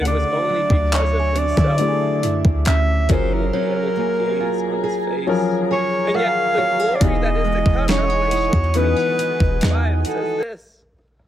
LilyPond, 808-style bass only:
\new Staff \with { instrumentName = "808-style bass" } { \clef bass \time 4/4 \key fis \dorian \tempo 4 = 69 d,16 r8 d,4 d8. fis,16 d,16 d,8 fis,,8 | r1 | e,,8. e,,4 e,8 r8 e,,16 e,8 r8 | }